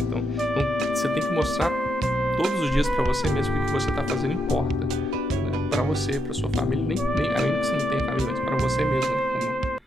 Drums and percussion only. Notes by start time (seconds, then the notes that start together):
0.39 closed hi-hat
0.60 kick
0.80 cross-stick, closed hi-hat
1.21 closed hi-hat
1.42 kick
1.61 kick, closed hi-hat
2.02 kick, closed hi-hat
2.44 cross-stick, closed hi-hat
2.83 closed hi-hat
3.06 kick
3.25 kick, closed hi-hat
3.68 closed hi-hat
3.88 kick
4.08 cross-stick, closed hi-hat
4.50 closed hi-hat
4.70 kick
4.90 closed hi-hat
5.30 kick, closed hi-hat
5.72 cross-stick, closed hi-hat
6.12 closed hi-hat
6.54 kick, closed hi-hat
6.96 closed hi-hat
7.17 kick
7.37 cross-stick, closed hi-hat
7.79 closed hi-hat
8.00 kick
8.19 kick, closed hi-hat
8.59 kick, closed hi-hat
9.02 cross-stick, closed hi-hat
9.41 closed hi-hat
9.63 kick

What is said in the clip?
Então, não, você tem que mostrar todos os dias para você mesmo que o que você está fazendo importa, né? para você, para sua família, nem, nem ainda que você não tenha família, mas para você mesmo, né, como